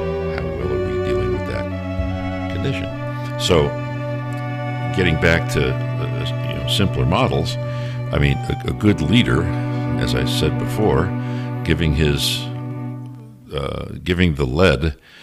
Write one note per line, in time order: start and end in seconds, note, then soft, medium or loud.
0.00 0.65 E2 medium
0.00 0.61 G4 medium
0.00 0.28 B4 soft
0.00 0.59 C#5 medium
0.27 0.63 C#5 soft
0.61 2.96 F#2 soft
0.61 1.35 F#4 medium
0.61 1.73 D5 medium
0.61 1.68 D5 soft
1.34 1.72 D4 medium
1.71 2.95 C#4 medium
1.71 2.13 E5 soft
1.71 2.93 E5 soft
2.11 2.52 F#5 soft
2.52 2.97 E5 soft
2.95 8.39 B2 soft
2.95 8.15 D4 medium
2.95 4.19 D5 soft
2.95 8.39 D5 soft
4.27 5.68 F#5 medium
5.67 7.17 E5 soft
7.15 8.19 D5 soft
8.20 8.70 G5 soft
8.70 12.84 B2 soft
8.70 12.83 B3 medium
8.70 12.84 D4 soft
8.70 12.83 F#4 soft